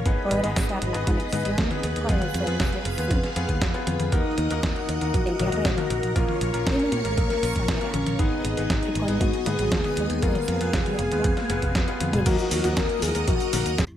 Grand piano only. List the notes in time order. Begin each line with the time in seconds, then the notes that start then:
0.06 B3 D#4 G#4 B4
0.44 B3 D#4 G#4 B4
0.95 B3 D#4 G#4 B4
1.33 B3 D#4 G#4 B4
1.71 B3 D#4 G#4 B4
2.09 B3 F4 G#4 B4
2.47 B3 F4 G#4 B4
2.98 B3 F4 G#4 B4
3.36 B3 F4 G#4 B4
3.74 B3 F4 G#4 B4
4.12 A#3 D#4 F#4 A#4
4.51 A#3 D#4 F#4 A#4
5.01 A#3 D#4 F#4 A#4
5.39 A#3 D#4 F#4 A#4
5.77 A#3 D#4 F#4 A#4
6.16 A#3 C#4 F4 A#4
6.54 A#3 C#4 F4 A#4
7.05 A#3 C#4 F4 A#4
7.43 A#3 C#4 F4 A#4
7.81 A#3 C#4 F4 A#4
8.19 B3 D#4 G#4 B4
8.57 B3 D#4 G#4 B4
9.08 B3 D#4 G#4 B4
9.46 B3 D#4 G#4 B4
9.85 B3 D#4 G#4 B4
10.23 B3 F4 G#4
10.61 B3 F4 G#4 B4
11.12 B3 F4 G#4 B4
11.50 B3 F4 G#4 B4
11.88 B3 F4 G#4 B4
12.26 A#3 D#4 F#4 A#4
12.64 A#3 D#4 F#4 A#4
13.15 A#3 D#4 F#4 A#4
13.53 A#3 D#4 F#4 A#4